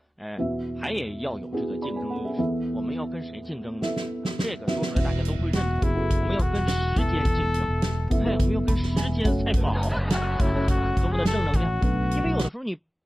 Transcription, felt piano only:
0.38 2.35 E2 medium
0.38 2.35 B2 medium
0.38 1.39 B3 medium
0.38 1.39 E4 medium
0.38 1.40 F#4 medium
0.38 1.40 E5 medium
1.53 2.36 B3 medium
1.53 2.37 E4 medium
1.53 2.39 F#4 medium
1.53 1.83 G#4 medium
1.82 1.96 D5 soft
1.82 1.96 B5 soft
1.96 2.10 B4 soft
1.96 2.10 G#5 soft
2.10 2.24 A4 soft
2.10 2.24 F#5 soft
2.25 2.52 G#4 soft
2.25 2.38 E5 soft
2.38 4.64 E2 medium
2.38 4.64 E3 soft
2.38 3.39 B3 medium
2.38 3.39 E4 medium
2.38 3.40 A4 medium
2.38 3.40 E5 medium
3.81 4.65 B3 medium
3.81 4.66 E4 medium
3.81 4.68 A4 medium
3.81 4.67 E5 medium
4.67 4.93 B3 medium
4.67 4.93 E4 medium
4.67 4.93 F#4 medium
4.67 4.93 E5 medium
4.95 5.78 B2 medium
4.95 5.71 B3 medium
4.95 5.71 E4 medium
4.95 5.72 F#4 medium
4.95 5.72 E5 medium
5.81 5.93 B3 medium
5.81 5.94 E4 medium
5.81 5.95 F#4 medium
5.81 5.95 G#4 medium
5.95 6.94 B3 medium
5.95 6.94 E4 medium
5.95 6.96 F#4 medium
5.95 6.95 A4 medium
6.96 7.78 E3 medium
6.96 7.97 B3 medium
6.96 7.97 E4 medium
6.96 7.97 A4 medium
6.96 7.97 E5 medium
8.10 8.23 B3 medium
8.10 8.23 E4 medium
8.10 8.24 A4 medium
8.10 8.24 E5 medium
8.24 9.25 B3 medium
8.24 9.25 E4 medium
8.24 9.25 A4 medium
8.24 9.26 E5 medium
8.68 8.95 B5 medium
8.97 9.23 G#5 medium
9.24 10.07 C#3 medium
9.24 10.25 A3 medium
9.24 10.25 C#4 medium
9.24 10.26 F#4 medium
9.24 10.26 C#5 medium
9.24 9.52 F#5 medium
10.38 10.52 A3 medium
10.38 10.52 C#4 medium
10.38 10.52 F#4 medium
10.38 10.53 C#5 medium
10.53 11.54 A3 medium
10.53 11.54 C#4 medium
10.53 11.55 F#4 medium
10.53 11.55 C#5 medium
11.81 12.50 B2 medium
11.81 12.50 F#3 medium
11.81 12.50 A3 medium
11.81 12.50 D4 medium
11.81 12.50 F#4 medium
11.81 12.50 B4 medium

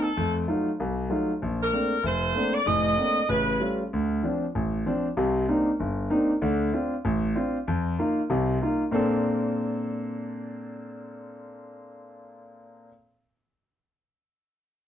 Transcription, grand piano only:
0.17 0.43 F2 medium
0.17 0.43 A3 medium
0.48 0.68 F#3 soft
0.48 0.68 A3 soft
0.48 0.68 D#4 soft
0.48 0.68 F4 medium
0.80 1.06 C2 medium
1.10 1.30 F#3 medium
1.10 1.30 A3 soft
1.10 1.30 D#4 soft
1.10 1.30 F4 medium
1.42 1.68 A#1 medium
1.73 1.93 A3 soft
1.73 1.93 A#3 soft
1.73 1.93 C4 soft
1.73 1.93 D4 medium
2.03 2.30 F1 medium
2.35 2.55 A3 soft
2.35 2.56 A#3 soft
2.35 2.56 C4 soft
2.35 2.56 D4 medium
2.66 2.93 F1 medium
2.66 2.93 A2 medium
2.97 3.18 A3 soft
2.97 3.18 A#3 soft
2.97 3.18 C4 soft
2.97 3.18 D4 soft
3.29 3.56 A1 medium
3.29 3.56 C#3 medium
3.60 3.80 G3 soft
3.60 3.81 A3 soft
3.60 3.81 C#4 soft
3.60 3.81 F4 medium
3.93 4.19 D2 medium
4.23 4.43 F3 medium
4.23 4.44 C4 soft
4.23 4.44 D4 medium
4.55 4.82 A1 medium
4.86 5.06 F3 medium
4.86 5.06 C4 medium
4.86 5.06 D4 medium
5.17 5.44 C2 medium
5.17 5.44 C3 medium
5.48 5.69 A#3 medium
5.48 5.68 C4 soft
5.48 5.69 D4 soft
5.48 5.69 D#4 medium
5.80 6.06 G1 medium
6.10 6.31 A#3 medium
6.10 6.31 C4 soft
6.10 6.31 D4 soft
6.10 6.31 D#4 medium
6.42 6.69 D2 medium
6.42 6.69 D3 medium
6.73 6.93 C4 soft
6.73 6.93 D4 soft
6.73 6.94 F4 medium
7.05 7.31 A1 medium
7.35 7.56 C4 medium
7.35 7.56 D4 soft
7.35 7.56 F4 medium
7.68 7.94 F2 medium
7.99 8.19 A#3 medium
7.99 8.19 D#4 soft
7.99 8.19 F4 medium
8.30 8.57 C2 medium
8.30 8.56 C3 medium
8.62 8.82 A#3 soft
8.62 8.82 D#4 soft
8.62 8.82 F4 medium
8.91 12.87 A#2 medium
8.91 12.88 A#3 medium
8.91 12.88 C4 medium
8.91 12.89 D4 medium
8.91 12.90 A4 medium

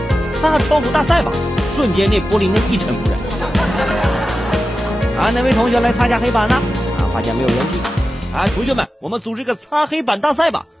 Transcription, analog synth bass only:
0.10 0.33 F1 loud
0.35 0.57 F1 medium
0.59 0.82 F1 loud
0.84 1.06 F1 loud
1.09 1.31 F1 medium
1.33 1.55 F1 loud
1.58 1.80 F1 medium
1.83 2.05 F1 medium
2.07 2.29 F1 loud
2.32 2.54 F1 medium
2.56 2.78 F1 loud
2.81 3.03 F1 loud
3.05 3.28 F1 medium
3.30 3.52 F1 loud
3.55 3.77 F1 medium
3.79 4.01 F1 medium
4.04 4.26 A#1 loud
4.29 4.51 A#1 medium
4.53 4.75 A#1 loud
4.78 5.00 A#1 loud
5.02 5.24 A#1 medium
5.27 5.49 A#1 loud
5.51 5.74 A#1 loud
5.76 5.98 A#1 medium
6.01 6.23 A#1 loud
6.25 6.47 A#1 medium
6.50 6.72 A#1 loud
6.74 6.97 A#1 loud
6.99 7.21 F2 loud
7.24 7.46 A#1 medium
7.48 7.59 A#1 medium
7.73 7.84 A#1 medium
7.97 8.19 F1 loud
8.22 8.44 F1 medium
8.46 8.69 F1 loud
8.71 8.85 F1 loud

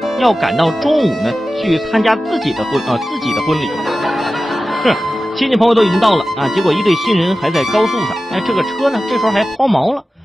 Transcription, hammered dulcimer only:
0.00 1.29 A2 medium
0.00 0.34 A3 medium
0.00 0.34 C4 medium
0.00 0.34 E4 medium
0.66 0.98 A3 medium
0.66 0.98 C4 medium
0.66 0.99 E4 medium
1.30 3.26 A2 medium
1.93 2.25 A3 medium
1.93 2.26 C4 medium
1.93 2.26 E4 medium
2.57 2.89 A3 medium
2.57 2.89 C4 medium
2.57 2.89 E4 medium
3.21 5.17 D3 medium
3.85 4.16 A3 medium
3.85 4.17 D4 medium
3.85 4.17 F4 medium
4.48 4.80 A3 medium
4.48 4.80 D4 medium
4.48 4.81 F4 medium
5.12 7.08 A2 medium
5.76 6.08 A3 medium
5.76 6.08 D4 medium
5.76 6.09 F4 medium
6.41 6.72 A3 medium
6.41 6.72 D4 medium
6.41 6.72 F4 medium
7.04 8.99 F3 medium
7.67 7.99 A3 medium
7.67 7.99 C4 medium
7.67 7.99 F4 medium
8.30 8.62 A3 medium
8.30 8.62 C4 medium
8.30 8.62 F4 medium
8.94 9.56 A2 medium

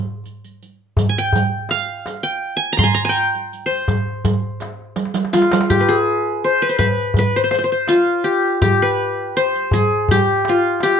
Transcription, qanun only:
0.00 0.63 C5 medium
1.09 1.24 G#5 medium
1.18 2.01 G5 medium
1.71 2.59 F5 medium
2.23 2.63 G5 medium
2.57 2.83 G#5 medium
2.73 2.77 A#5 loud
2.77 2.94 A#5 medium
2.77 3.48 C6 medium
2.84 3.04 G#5 medium
2.94 3.69 A#5 medium
3.05 3.15 G#5 medium
3.09 3.92 G5 medium
3.66 5.01 C5 medium
5.33 6.68 F4 medium
5.70 5.95 G4 medium
5.81 6.50 B4 medium
5.89 7.09 G#4 medium
6.44 6.68 C5 medium
6.62 6.75 B4 medium
6.69 6.85 C5 medium
6.79 7.18 B4 medium
7.19 7.42 B4 medium
7.36 7.43 C5 medium
7.44 7.51 C5 medium
7.51 7.58 C5 medium
7.59 7.64 C5 medium
7.64 7.72 C5 medium
7.72 8.78 C5 medium
7.88 9.23 F4 medium
8.24 8.61 G4 medium
8.62 9.79 G4 medium
8.82 9.43 B4 medium
9.37 10.42 C5 medium
9.73 10.17 G#4 medium
10.11 10.83 G4 medium
10.49 11.00 F4 medium
10.83 11.00 G4 loud

